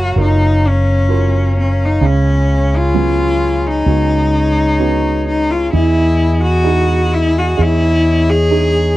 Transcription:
Already playing: F#1 F#3 C#4 F#4 A#4 C#5 F5 A#5
0.16 F#1 F4 F#4 A#4
0.21 D#4
0.67 C#4
1.09 F4 F#4 A#4
1.60 C#4
1.85 D#4
2.01 C#2 C#3 C#4 G#4 G#5 B5
2.76 F4
2.94 F#3 B3 C#4
3.67 D#4
3.86 C#2 B3 C#4 F#4 A#5
4.79 B3 C#4 F#4
5.28 D#4
5.51 F4
5.72 E2 E3 E4 D#5 G#5 B5
6.43 F#4
6.64 D#4 E4 G#4
7.13 E4
7.38 F#4
7.57 E2 E4 G#4 C#5 D#5
7.61 E4
8.29 G#4
8.51 D#4 E4 G#4

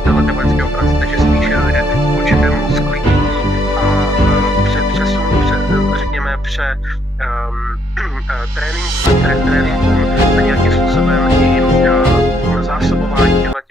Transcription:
0.05 D1 D2 D3 F3 A3 D4 A4 D5 A5, taiko
0.43 D2 D3 F4
0.81 D2 D3 D4
1.19 D2 D3 A3, taiko
1.56 D2 D3 F4
1.94 D3
2.31 D2 D3 A3, taiko
2.68 D2 D3 F4
3.05 G1 G2 D3 G3 B3 D4 B4 D5 B5, taiko
3.43 G1 G2 G4
3.81 G1 G2 D4
4.18 G1 G2 B3, taiko
4.56 G1 G2 G4
4.94 G3
5.31 G1 G2 B3, taiko
5.68 G1 G2 G3 G4
6.06 G1, reverse cymbal
9.06 F1 F2 F3 G#3 C4 G#4 C5 F5, taiko, impact
9.44 F1 F2 G#4 F5 C6
9.81 F1 F2 G#4 C5 G#5
10.18 F1 F2 G#4 F5, taiko
10.55 F1 F2 G#4 F5 C6
10.94 F3, taiko rim
11.31 F1 F2 G#4 F5, taiko
11.68 F1 F2 F3 G#4 F5 C6
12.06 F1 F2 F3 G#3 C4 G#4 C5 F5, taiko
12.43 F1 F2 G#4 F5 C6
12.81 F1 F2 G#4 C5 G#5
13.18 F1 F2 G#4 F5, taiko

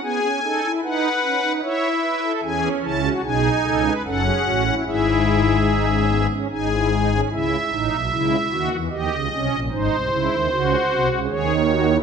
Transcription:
0.03 B3 G#4 G#5
0.22 C#4
0.43 D#4 A4
0.63 E4
0.83 D#4 B4 F#5
1.23 C#4
1.43 D#4
1.63 E4 C#5 E5
2.03 B4
2.23 A4
2.43 E2 E3 C#4 G#4 G#5
2.83 C#2 C#3 E4 A5
3.04 F#4
3.23 B1 B2 D#4 G#4 G#5
3.64 C#2 C#3 A4
3.85 B4
4.05 F#1 F#2 C#4 A4 F#5
4.25 G#4
4.45 A1 A2 F#4
4.67 E4
4.86 G#1 G#2 E4 G#4 E5
5.68 D#4
5.88 C#4
6.09 B3
6.30 C#4
6.51 G#1 G#2 D#4 G#4 G#5
6.71 E4
6.92 D#4
7.12 C#4
7.31 C#2 C#3 E4 E5
7.71 A1 A2 D#4
7.92 B1 B2
8.11 C#2 C#3 E4
8.51 D#2 D#3 F#4
8.71 E2 E3
8.90 D#2 D#3 G4 D#5
9.11 C#2 C#3
9.31 C2 C3 C#4
9.51 A#1 A#2
9.71 G#1 G#2 D#4 C5
9.91 C2 C3
10.11 C#2 C#3 E4
10.31 D#2 D#3
10.51 C#2 C#3 F#4
10.90 C2 C3
11.10 C#2 C#3
11.29 D#2 D#3 G#4 C#5
11.69 F#4
11.88 E4

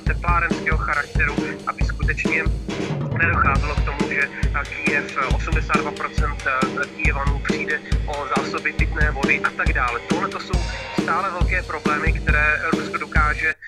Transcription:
0.07 kick, open hi-hat
0.28 kick, open hi-hat
0.50 snare, open hi-hat
0.72 kick, open hi-hat
0.93 open hi-hat
1.15 kick, open hi-hat
1.27 snare
1.37 snare, open hi-hat
1.59 open hi-hat
1.81 kick, open hi-hat
2.03 kick, open hi-hat
2.24 snare, open hi-hat
2.46 kick, open hi-hat
2.68 snare
2.79 snare
2.90 high tom
3.01 high tom
3.11 mid tom
3.22 mid tom
3.33 floor tom
3.45 floor tom
3.55 kick, crash
3.77 kick, ride
3.99 snare, ride
4.21 ride
4.43 kick, ride
4.65 ride
4.86 snare, ride
5.09 ride
5.21 snare
5.30 kick, ride
5.52 kick, ride
5.74 snare, ride
5.96 ride
6.18 kick, ride
6.39 ride
6.61 snare, ride
6.83 ride
7.05 kick, ride
7.27 kick, ride
7.49 snare, ride
7.70 ride
7.92 kick, ride
8.13 ride
8.36 snare, ride
8.58 ride
8.79 kick, ride
9.01 kick, ride
9.23 snare, ride
9.45 ride
9.66 kick, ride
9.88 ride
10.10 snare, ride
10.31 ride
10.53 kick, crash, tambourine
10.97 snare, open hi-hat, tambourine
11.19 tambourine
11.41 kick, open hi-hat, tambourine
11.63 tambourine
11.85 snare, open hi-hat, tambourine
12.07 kick, tambourine
12.29 kick, open hi-hat, tambourine
12.72 snare, open hi-hat, tambourine
12.95 tambourine
13.16 kick, open hi-hat, tambourine
13.39 tambourine

